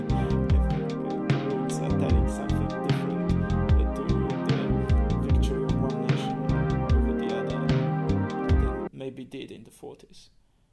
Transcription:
Already playing: analog polysynth D#3 G#3 A#3 C4 G4
0.08 fretless electric bass C2, analog polysynth D#3 G3 A#3 C4 G4, closed hi-hat
0.30 fretless electric bass C2, closed hi-hat
0.49 kick, closed hi-hat
0.70 snare, closed hi-hat
0.89 closed hi-hat
1.10 closed hi-hat
1.29 snare, closed hi-hat
1.50 closed hi-hat
1.69 closed hi-hat
1.90 fretless electric bass G2, closed hi-hat
2.08 fretless electric bass F1, analog polysynth F3 G#3 C4 D#4 G4, kick, closed hi-hat
2.49 fretless electric bass F1, closed hi-hat
2.70 closed hi-hat
2.89 snare, closed hi-hat
3.10 closed hi-hat
3.29 fretless electric bass F1, closed hi-hat
3.50 fretless electric bass F1, closed hi-hat
3.69 kick, closed hi-hat
4.09 fretless electric bass C2, closed hi-hat
4.30 snare, closed hi-hat
4.49 snare, closed hi-hat
4.70 fretless electric bass C2
4.88 analog polysynth D#3 G#3 A#3 C4 G4, kick, closed hi-hat
5.10 fretless electric bass A#1, closed hi-hat
5.29 fretless electric bass A#1, kick, closed hi-hat
5.69 fretless electric bass A#1, closed hi-hat
5.90 closed hi-hat
6.09 snare, closed hi-hat
6.30 closed hi-hat
6.48 fretless electric bass C2, analog polysynth D#3 G3 A#3 C4 G4, closed hi-hat
6.70 fretless electric bass C2, closed hi-hat
6.89 kick, closed hi-hat
7.29 closed hi-hat
7.50 muted fretless electric bass stroke, closed hi-hat
7.69 fretless electric bass C3, snare, closed hi-hat
8.09 fretless electric bass G2, closed hi-hat
8.30 closed hi-hat
8.48 fretless electric bass F1, analog polysynth F3 G#3 C4 D#4 G4, kick, closed hi-hat

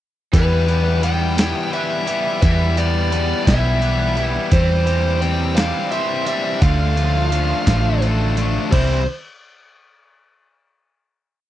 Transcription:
0.33 fingered electric bass E2, distorted electric guitar E3 G3 B3 G4, lead electric guitar B4, kick, closed hi-hat
0.68 distorted electric guitar E3 G3 B3 G4, closed hi-hat
1.02 distorted electric guitar E3 G3 B3 G4, lead electric guitar G5, closed hi-hat
1.37 distorted electric guitar E3 G3 B3 G4, overdriven electric guitar E4, snare, closed hi-hat
1.72 distorted electric guitar E3 G3 B3 G4, overdriven electric guitar B4, lead electric guitar E5, closed hi-hat
2.07 distorted electric guitar E3 G3 B3 G4, overdriven electric guitar E4, closed hi-hat
2.42 fingered electric bass E2, distorted electric guitar E3 G3 B3 G4, lead electric guitar E5, kick, closed hi-hat
2.77 distorted electric guitar E3 G3 B3 G4, lead electric guitar D5, closed hi-hat
3.12 distorted electric guitar E3 G3 B3 G4, closed hi-hat
3.46 fingered electric bass B1, distorted electric guitar E3 G3 B3 G4, overdriven electric guitar E4, lead electric guitar E5, kick, snare, closed hi-hat
3.82 distorted electric guitar E3 G3 B3 G4, overdriven electric guitar B4, closed hi-hat
4.17 distorted electric guitar E3 G3 B3 G4, overdriven electric guitar E4, closed hi-hat
4.52 fingered electric bass E2, distorted electric guitar E3 G3 C4 G4, lead electric guitar C5, kick, closed hi-hat
4.87 distorted electric guitar E3 G3 C4 G4, closed hi-hat
5.22 distorted electric guitar E3 G3 C4 G4, lead electric guitar G5, closed hi-hat
5.56 distorted electric guitar E3 G3 C4 G4, overdriven electric guitar D4, lead electric guitar F5, snare, closed hi-hat
5.91 distorted electric guitar E3 G3 C4 G4, overdriven electric guitar C5, lead electric guitar E5, closed hi-hat
6.26 distorted electric guitar E3 G3 C4 G4, overdriven electric guitar D4, lead electric guitar E5, closed hi-hat
6.44 lead electric guitar E5
6.61 fingered electric bass D2, distorted electric guitar D3 A3 D4 F4, lead electric guitar F5, kick, closed hi-hat
6.96 distorted electric guitar D3 A3 D4 F4, overdriven electric guitar F3, closed hi-hat
7.32 distorted electric guitar D3 A3 D4 F4, overdriven electric guitar F3, closed hi-hat
7.66 fingered electric bass A1, distorted electric guitar D3 A3 D4 F4, kick, snare, closed hi-hat
8.02 distorted electric guitar D3 A3 D4 F4, overdriven electric guitar A4, closed hi-hat
8.37 distorted electric guitar D3 A3 D4 F4, closed hi-hat
8.72 fingered electric bass C2, distorted electric guitar C3 E3 G3 C4 E4, lead electric guitar C5, kick, crash

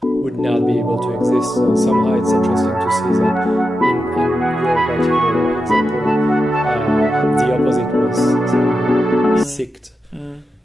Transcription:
0.03 supersaw synth B2 F#3 D4 A4, tine electric piano B3 D4 F#4 A4, flute B5
0.38 tine electric piano B3 D4 F#4 A4, flute A5
0.62 flute F#5
0.86 flute A5
0.97 flute B5
1.21 tine electric piano B3 D4 F#4 B4
1.33 flute C#6
1.56 tine electric piano B3 D4 F#4 B4
1.68 supersaw synth F#2 C#4, tine electric piano A3 C#4 F#4 A4
1.92 flute B5
2.27 tine electric piano A3 C#4 F#4 A4, flute A5
2.51 flute F#5
2.74 flute A5
2.86 flute B5
3.10 tine electric piano A3 C#4 F#4 A4
3.22 flute A5
3.34 flute F#5
3.45 tine electric piano A3 C#4 F#4 A4
3.57 flute F#5
3.81 supersaw synth E2 E3 F#4 G#4, tine electric piano B3 E4 F#4 G#4, flute B5
4.16 tine electric piano B3 E4 F#4 G#4, flute G#5
4.40 flute F#5
4.63 flute G#5
4.75 flute B5
4.99 tine electric piano B3 E4 F#4 B4
5.11 flute C#6
5.34 tine electric piano B3 E4 F#4 B4
5.69 supersaw synth D2 D3 A4, tine electric piano A3 D4 F#4 A4, flute B5
6.05 tine electric piano A3 D4 F#4 A4, flute A5
6.29 flute F#5
6.53 flute A5
6.64 flute F#5
6.88 tine electric piano A3 D4 F#4 A4
7.00 flute E5
7.12 flute F#5
7.23 tine electric piano A3 D4 F#4 A4
7.35 flute F#5
7.59 supersaw synth B2 F#3 D4 A4, tine electric piano B3 D4 F#4 A4
7.94 tine electric piano B3 D4 F#4 A4
8.17 tine electric piano B3 D4 F#4 A4
8.53 tine electric piano B3 D4 F#4 G#4
8.89 tine electric piano B3 D4 F#4 G#4
9.12 tine electric piano B3 D4 F#4 A4
9.24 supersaw synth F#2 C#4, tine electric piano A3 C#4 F#4 A4

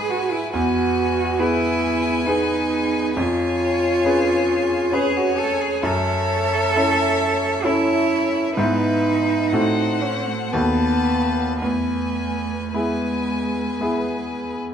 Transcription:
Already playing: grand piano G#3 G#4 B4, cello G#4, violin B4 G#5
0.10 cello F#4
0.32 cello E4
0.51 grand piano E2, cello F#4, violin B4 G#5
1.39 grand piano B3 G#4 B4, cello E4, violin B4 G#5
2.26 grand piano B3 G#4 B4, cello D#4
3.15 grand piano F2, cello F4, violin C#5 G#5
4.05 grand piano C#4 G#4 B4
4.92 grand piano C#4 G#4 B4, cello G#4, violin C#5 G#5
5.16 cello F#4
5.38 cello A4
5.61 cello G#4
5.82 grand piano F#2, cello A4, violin C#5 E5
6.76 grand piano C#4 E4 A4
7.64 grand piano C#4 E4 A4, cello E4, violin C#5 E5
8.55 grand piano G#2 B3 E4 B4, cello D#4, violin B4 E5
9.52 grand piano A2 C4 F#4 A4, violin C5 F#5
10.02 cello C#4
10.27 cello A3
10.51 grand piano D#2 B3 F#4, cello B3, violin B4 A5
10.55 grand piano A4
11.60 grand piano E2, cello A3, violin B4 G#5
12.73 cello G#3, grand piano B3 E4 G#4, violin B4 G#5
13.81 grand piano B3 E4 G#4

